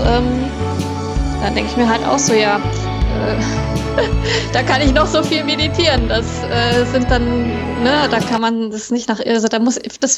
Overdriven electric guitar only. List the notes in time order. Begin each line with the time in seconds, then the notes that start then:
0.04 D3 A3 C#4 F#4
0.41 C#4 F#4
0.47 A3
1.52 D3 A3 C#4
1.57 F#4
2.26 D3 A3
2.30 C#4 F#4
3.00 A2 E3 A3 C#4 E4
3.37 C#4 E4
3.43 A3
4.48 E3 A3
4.52 C#4 E4
5.22 E3 A3
5.26 C#4 E4
5.95 E3 G#3
6.01 B3 F#4
7.44 E3 G#3 B3
7.50 F#4
8.18 E3 G#3
8.22 B3 F#4